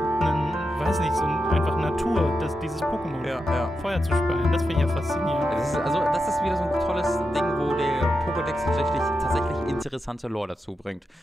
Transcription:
0.00 0.61 D2 medium
0.00 1.21 A2 soft
0.00 1.82 D3 medium
0.00 1.49 F4 medium
0.00 1.17 G4 medium
0.00 0.27 A4 medium
0.05 tabla te soft
0.21 0.91 A#4 medium
0.21 tabla na medium
0.21 tabla ge medium
0.53 3.17 C5 medium
0.62 3.99 D2 medium
0.85 1.12 A4 medium
0.85 tabla na medium
0.85 tabla ge medium
1.13 4.05 A4 medium
1.17 1.44 G4 medium
1.17 tabla te soft
1.22 2.15 A2 soft
1.45 4.59 G4 medium
1.50 2.21 F4 medium
1.50 tabla na medium
1.50 tabla ge medium
1.82 2.78 D3 medium
1.82 tabla ge soft
2.15 4.61 A2 medium
2.15 3.47 E4 medium
2.15 tabla na medium
2.15 tabla ge medium
2.78 3.38 D3 medium
2.78 tabla na medium
3.38 5.23 D3 soft
3.47 4.17 E4 medium
3.47 tabla na medium
3.47 tabla ge medium
3.79 tabla te medium
3.95 tabla ge soft
4.00 6.43 D2 medium
4.11 4.50 F4 loud
4.11 tabla na medium
4.11 tabla ge medium
4.44 4.52 E4 medium
4.44 tabla ge medium
4.53 4.59 E4 medium
4.60 7.03 A2 medium
4.60 4.66 E4 medium
4.67 4.74 E4 medium
4.74 4.82 E4 medium
4.74 tabla tin medium
4.74 tabla ge medium
4.82 4.89 E4 medium
4.89 4.97 E4 medium
4.97 6.73 E4 medium
5.09 5.74 D4 medium
5.23 5.84 D3 medium
5.42 9.42 C4 medium
5.42 tabla te medium
5.58 tabla te medium
5.74 9.47 D4 medium
5.74 tabla ke medium
5.84 7.66 D3 medium
5.90 tabla te medium
6.06 tabla na medium
6.44 8.88 D2 medium
6.71 7.12 E4 medium
6.71 tabla tin medium
7.04 9.49 A2 medium
7.04 9.31 F4 medium
7.04 tabla na medium
7.36 8.99 G4 medium
7.36 tabla na medium
7.66 8.27 D3 medium
7.66 8.09 A4 medium
8.01 8.73 A#4 medium
8.01 tabla na medium
8.01 tabla ge medium
8.27 9.82 D3 medium
8.27 9.82 D5 medium
8.35 9.82 C5 medium
8.66 9.82 A4 medium
8.66 tabla tin medium
8.66 tabla ge medium
8.88 9.82 D2 medium
8.99 9.24 G4 medium
9.24 9.82 G4 medium
9.30 9.82 F4 medium
9.30 tabla na medium
9.30 tabla ge medium
9.49 9.82 A2 medium
9.62 tabla te medium

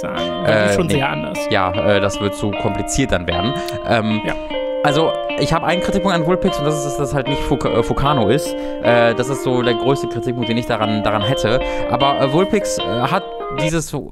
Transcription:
0.00 0.16 D#4 medium
0.00 0.14 C5 medium
0.17 0.95 F4 medium
0.17 1.40 D#5 medium
0.95 1.34 D#4 medium
1.35 1.74 D4 medium
1.35 1.76 D5 medium
1.74 2.13 D#4 medium
1.74 2.57 D5 loud
2.14 2.52 D4 medium
2.53 3.32 D#4 medium
2.53 3.34 F5 loud
3.32 4.11 F4 medium
3.32 4.55 D#5 medium
4.11 4.50 D#4 medium
4.50 4.90 D4 medium
4.50 4.93 C5 medium
4.89 5.29 F4 medium
4.89 5.72 D5 loud
5.29 5.68 D4 medium
5.69 6.48 D#4 medium
5.69 6.09 C5 medium
6.10 6.50 C5 medium
6.48 7.27 F4 medium
6.48 7.30 D5 medium
7.27 7.66 D#4 medium
7.27 7.68 A#4 medium
7.66 8.05 D4 medium
7.66 8.08 A#4 medium
8.06 8.45 F4 medium
8.06 8.88 C5 medium
8.46 8.84 D4 medium
8.85 9.64 D#4 medium
8.85 9.26 G4 medium
9.27 10.79 F4 medium
9.64 10.42 F4 medium
10.42 10.81 D#4 medium
10.82 11.21 D4 medium
10.82 11.03 F5 medium
11.04 11.23 D#5 medium
11.21 11.61 F4 medium
11.21 11.83 C5 loud
11.61 12.00 D4 medium
11.82 12.02 D5 medium
12.00 12.79 D#4 medium
12.00 12.63 D#5 loud
12.61 12.81 C5 medium
12.80 13.58 F4 medium
12.80 13.41 A#4 medium
13.40 13.60 G#4 medium
13.58 13.69 D#4 medium
13.58 13.69 C5 medium

